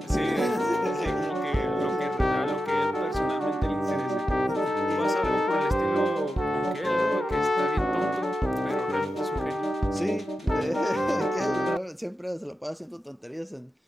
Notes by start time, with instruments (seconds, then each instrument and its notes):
0.09 tuba D2, trumpet D4, cornet G4, kick
0.23 snare
0.35 euphonium F#3, trombone D4, trumpet F#4, cornet A4, snare
0.48 snare
0.55 tuba A1, trumpet F#4, cornet A#4, snare
0.72 snare
0.84 euphonium F#3, trombone D4, trumpet F#4, cornet A4, snare
0.98 snare
1.04 tuba D2, trumpet D4, cornet G4, kick, snare
1.21 snare
1.31 euphonium F#3, trumpet D4, trombone D4, cornet F#4, snare
1.45 snare
1.52 tuba A1, trumpet F#4, cornet A4, kick
1.76 euphonium F#3, trombone D4, snare
1.88 snare
1.98 euphonium F#3, trombone D4, snare
2.11 snare
2.18 tuba C2, trumpet D#4, cornet G4, kick
2.44 euphonium G3, trombone D#4, trumpet F#4, cornet A4, snare
2.57 snare
2.66 tuba G2, trumpet G4, cornet A#4, snare
2.81 snare
2.93 euphonium G3, trombone D#4, trumpet F#4, cornet A4, snare
3.13 tuba C2, trumpet D#4, cornet G4, kick, snare
3.28 snare
3.40 euphonium G3, trumpet D4, trombone D#4, cornet F#4, snare
3.51 snare
3.61 tuba G2, trumpet D#4, cornet G4, kick
3.87 euphonium G3, trombone D#4, snare
3.97 snare
4.08 euphonium G3, trombone D#4, snare
4.18 snare
4.27 tuba C2, trumpet D#4, cornet G4, kick
4.47 trumpet G4, cornet A#4
4.54 euphonium G3, trombone D#4, trumpet D#4, cornet A4, snare
4.65 snare
4.75 tuba G2, snare
4.89 snare
5.01 euphonium G3, trombone D#4, trumpet G4, cornet A#4, snare
5.23 tuba C2, trumpet D#4, cornet A4, kick, snare
5.36 snare
5.48 euphonium G3, trombone D#4, trumpet G4, cornet A#4, snare
5.60 snare
5.70 tuba G2, trumpet G4, cornet C5, kick
5.95 euphonium G3, trombone D#4, snare
6.05 snare
6.15 euphonium G3, trombone D#4, snare
6.26 snare
6.36 tuba D2, trumpet F#4, cornet A4, kick
6.62 euphonium F#3, trombone D4, snare
6.74 snare
6.83 tuba A1, trumpet A4, cornet C5, snare
6.97 snare
7.10 euphonium F#3, trombone D4, snare
7.21 trumpet G4, cornet A#4
7.30 tuba D2, trumpet F#4, cornet A4, kick, snare
7.42 snare
7.56 euphonium F#3, trombone D4, snare
7.67 snare
7.76 tuba A1, trumpet D4, cornet F#4, kick
8.00 euphonium F#3, trombone D4, snare
8.11 snare
8.22 euphonium F#3, trombone D4, trumpet F#4, cornet A4, snare
8.32 snare
8.42 tuba C2, trumpet D#4, kick
8.46 cornet G4
8.56 snare
8.67 euphonium G3, trombone D#4, trumpet F#4, cornet A4, snare
8.78 snare
8.88 tuba G2, trumpet G4, snare
8.93 cornet A#4
9.02 snare
9.15 euphonium G3, trombone D#4, trumpet F#4, cornet A4, snare
9.26 snare
9.34 tuba C2, trumpet D#4, kick, snare
9.40 cornet G4
9.49 snare
9.62 euphonium G3, trombone D#4, snare
9.73 snare
9.82 tuba G2, kick
9.95 snare
10.05 euphonium G3, trombone D#4, snare
10.18 snare
10.27 euphonium G3, trombone D#4, snare
10.38 snare
10.46 tuba C2, trumpet D#4, cornet A4, kick
10.60 snare
10.73 euphonium G3, trombone D#4, trumpet G4, cornet A#4, snare
10.85 snare
10.94 tuba G2, trumpet G4, cornet C5, snare
11.07 snare
11.18 euphonium G3, trombone D#4, trumpet F#4, cornet A4, snare
11.39 tuba C2, trumpet D#4, cornet G4, snare
11.53 snare
11.64 euphonium G3, trombone D#4, snare